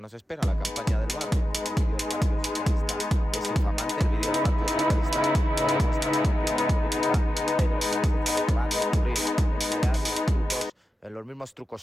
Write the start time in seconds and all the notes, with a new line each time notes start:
0.43 G#3 B3 D#4, kick, closed hi-hat
0.65 closed hi-hat
0.76 closed hi-hat
0.87 kick, closed hi-hat
1.10 closed hi-hat
1.21 closed hi-hat
1.32 kick, closed hi-hat
1.55 closed hi-hat
1.66 closed hi-hat
1.77 kick, closed hi-hat
1.99 closed hi-hat
2.11 closed hi-hat
2.22 kick, closed hi-hat
2.44 closed hi-hat
2.55 closed hi-hat
2.66 kick, closed hi-hat
2.89 closed hi-hat
3.00 closed hi-hat
3.11 kick, closed hi-hat
3.34 closed hi-hat
3.45 closed hi-hat
3.56 kick, closed hi-hat
3.78 closed hi-hat
3.89 closed hi-hat
4.01 C#3 G#3 E4, kick, closed hi-hat
4.23 closed hi-hat
4.34 closed hi-hat
4.45 kick, closed hi-hat
4.68 closed hi-hat
4.79 closed hi-hat
4.90 kick, closed hi-hat
5.13 closed hi-hat
5.24 closed hi-hat
5.35 kick, closed hi-hat
5.57 closed hi-hat
5.69 closed hi-hat
5.80 kick, closed hi-hat
6.02 closed hi-hat
6.13 closed hi-hat
6.25 kick, closed hi-hat
6.47 closed hi-hat
6.58 closed hi-hat
6.69 kick, closed hi-hat
6.92 closed hi-hat
7.03 closed hi-hat
7.14 kick, closed hi-hat
7.37 closed hi-hat
7.48 closed hi-hat
7.59 kick, closed hi-hat
7.81 open hi-hat
7.93 closed hi-hat
8.04 kick, closed hi-hat
8.26 open hi-hat
8.37 closed hi-hat
8.49 kick, closed hi-hat
8.71 open hi-hat
8.82 closed hi-hat
8.93 kick, closed hi-hat
9.16 open hi-hat
9.27 closed hi-hat
9.38 kick, closed hi-hat
9.61 open hi-hat
9.72 closed hi-hat
9.83 kick, closed hi-hat
9.94 open hi-hat
10.05 open hi-hat
10.16 closed hi-hat
10.28 kick, closed hi-hat
10.50 open hi-hat
10.61 closed hi-hat